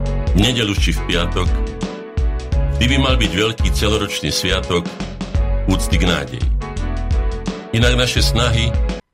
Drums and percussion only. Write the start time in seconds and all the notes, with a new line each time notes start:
0.06 closed hi-hat
0.27 kick, closed hi-hat
0.42 snare, closed hi-hat
0.63 closed hi-hat
0.76 kick, closed hi-hat
0.97 closed hi-hat
1.12 closed hi-hat
1.32 closed hi-hat
1.46 kick, closed hi-hat
1.67 closed hi-hat
1.81 snare, closed hi-hat
2.17 kick, closed hi-hat
2.40 closed hi-hat
2.52 kick, closed hi-hat
2.75 closed hi-hat
2.88 closed hi-hat
3.09 kick, closed hi-hat
3.24 snare, closed hi-hat
3.45 closed hi-hat
3.58 kick, closed hi-hat
3.79 closed hi-hat
3.94 closed hi-hat
4.14 closed hi-hat
4.30 closed hi-hat
4.49 closed hi-hat
4.63 closed hi-hat
4.86 snare, closed hi-hat
5.00 snare, closed hi-hat
5.21 snare, closed hi-hat
5.35 kick, closed hi-hat
5.71 closed hi-hat
5.92 kick, closed hi-hat
6.07 snare, closed hi-hat
6.27 closed hi-hat
6.40 kick, closed hi-hat
6.62 closed hi-hat
6.77 closed hi-hat
6.97 closed hi-hat
7.11 kick, closed hi-hat
7.32 closed hi-hat
7.46 snare, closed hi-hat
7.82 kick, closed hi-hat
8.04 closed hi-hat
8.17 kick, closed hi-hat
8.53 closed hi-hat
8.74 kick, closed hi-hat
8.89 snare, closed hi-hat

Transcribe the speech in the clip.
v nedelu či v piatok vždy by mal byť veľký celoročný sviatok úcty k nádeji. Inak naše snahy,